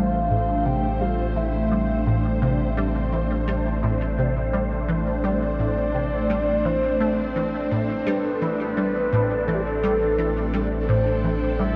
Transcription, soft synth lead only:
Already playing: F5
0.66 G5
1.01 F5
1.36 E5
5.24 D5
6.66 C5
8.07 B4
9.48 A4
9.55 G4
9.62 A4
10.89 C5
11.59 E5

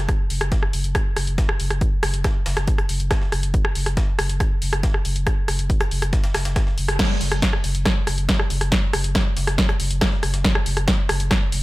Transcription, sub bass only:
0.30 F#1
0.41 F#1
0.73 F#1
0.84 F#1
1.16 F#1
1.27 F#1
1.60 F#1
1.70 F#1
2.03 F#1
2.14 F#1
2.46 F#1
2.57 F#1
2.89 F#1
3.00 F#1
3.32 F#1
3.43 F#1
3.75 F#1
3.86 F#1
4.19 F#1
4.29 F#1
4.62 F#1
4.73 F#1
5.05 F#1
5.16 F#1
5.48 F#1
5.59 F#1
5.91 F#1
6.02 F#1
6.34 F#1
6.45 F#1
6.78 F#1
6.88 F#1
7.21 F#1
7.32 F#1
7.64 F#1
7.75 F#1
8.07 F#1
8.18 F#1
8.50 F#1
8.61 F#1
8.94 F#1
9.04 F#1
9.37 F#1
9.47 F#1
9.80 F#1
9.91 F#1
10.23 F#1
10.34 F#1
10.66 F#1
10.77 F#1
11.09 F#1
11.20 F#1
11.52 F#1

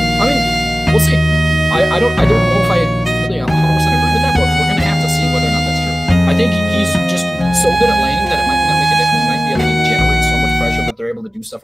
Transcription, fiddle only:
Already playing: F5
0.88 D#5
2.19 C#5
3.05 D#5
3.49 G#5
4.36 F#5
4.79 F5
6.10 D#5
7.40 G#5
8.27 G#5
9.59 F#5

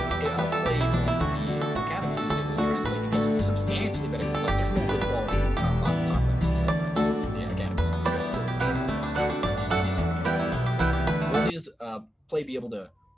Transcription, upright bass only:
0.10 E2
0.65 B1
1.20 D2
1.75 A1
2.29 D2
2.84 A1
3.39 G1
3.94 D2
4.49 G1
4.76 A1
5.03 G1
5.31 F#1
5.58 E1
5.86 A1
6.13 B1
6.41 C2
6.68 D2
7.23 A1
7.78 E2
8.32 B1
8.88 D2
9.43 A1
9.98 E2
10.52 B1
10.80 C2
11.06 D2

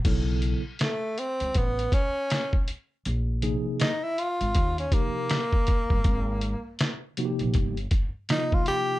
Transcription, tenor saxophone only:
0.82 A3
1.19 C4
1.57 B3
1.94 C#4
3.81 D#4
4.04 E4
4.19 F4
4.79 C#4
4.93 A#3
8.31 D#4
8.54 F4
8.68 G4

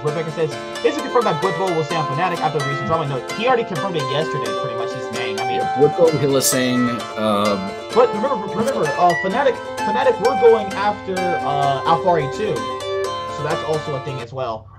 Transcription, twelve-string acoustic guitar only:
0.07 D3 A3 D4 F4 A4
0.28 A3 D4 F4 A4
0.39 D4 F4 A4
0.51 D3 A3 D4 F4 A4
0.73 A3 D4 F4 A4
0.84 D4 F4 A4
1.09 D4 F4 A4
1.21 A3 D4 F4 A4
1.32 D4 F4 A4
1.43 D3 A3 D4 F4 A4
1.55 D4 F4 A4
1.89 F3 A3 C4 F4 A4
2.12 A3 C4 F4 A4
2.24 C4 F4 A4
2.35 F3 A3 C4 F4 A4
2.46 C4 F4 A4
2.59 A3 C4 F4 A4
2.71 C4 F4 A4
2.93 C4 F4 A4
3.05 A3 C4 F4 A4
3.16 C4 F4 A4
3.28 F3 A3 C4 F4 A4
3.38 C4 F4 A4
3.75 C4 D4 G4 C5
3.98 C4 D4 G4 C5
4.10 D4 G4 C5
4.21 C4 D4 G4 C5
4.44 C4 D4 G4 C5
4.57 D4 G4 C5
4.78 D4 G4 C5
4.90 C4 D4 G4 C5
5.02 D4 G4 C5
5.13 C4 D4 G4 C5
5.24 D4 G4 C5
5.60 D3 A3 F4 A4 D5
5.81 A3 F4 A4 D5
5.93 F4 A4 D5
6.05 D3 A3 F4 A4 D5
6.29 A3 F4 A4 D5
6.41 F4 A4 D5
6.63 F4 A4 D5
6.76 A3 F4 A4 D5
6.86 F4 A4 D5
6.99 D3 A3 F4 A4 D5
7.10 F4 A4 D5
7.44 D3 A3 F4 A4 D5
7.67 A3 F4 A4 D5
7.78 F4 A4 D5
7.90 D3 A3 F4 A4 D5
8.13 A3 F4 A4 D5
8.25 F4 A4 D5
8.48 F4 A4 D5
8.59 A3 F4 A4 D5
8.72 F4 A4 D5
8.83 D3 A3 F4 A4 D5
8.95 F4 A4 D5
9.30 F3 A3 C4 A4 C5
9.54 A3 C4 A4 C5
9.65 C4 A4 C5
9.77 F3 A3 C4 A4 C5
9.91 C4 C5
10.01 A3 C4 A4 C5
10.13 C4 A4 C5
10.36 C4 A4 C5
10.46 A3 C4 A4 C5
10.59 C4 A4 C5
10.70 F3 A3 C4 A4 C5
10.80 C4 A4 C5
11.16 C4 D4 G4 C5
11.39 C4 D4 G4 C5
11.50 D4 G4 C5
11.62 C4 D4 G4 C5
11.74 G4 C5
11.85 C4 D4 G4 C5
11.97 D4 G4 C5
12.19 D4 G4 C5
12.33 C4 D4 G4 C5
12.45 D4 G4 C5
12.56 C4 D4 G4 C5
12.69 D4 G4 C5
13.04 D3 A3 D4 F4 A4
13.27 A3 D4 F4 A4
13.38 D4 F4 A4
13.50 D3 A3 D4 F4 A4
13.62 D4 F4 A4
13.72 A3 D4 F4 A4
13.85 D4 F4 A4
14.08 D4 F4 A4
14.18 A3 D4 F4 A4

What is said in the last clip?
Rebecca says, is it confirmed that Bwipo will stay on Fnatic after the recent drama? No, he already confirmed it yesterday, pretty much. He's staying. I mean, yeah, Bwipo, Hylissang. Uh, but remember, remember, uh, Fnatic, Fnatic, we're going after uh, Alphari too. So that's also a thing as well.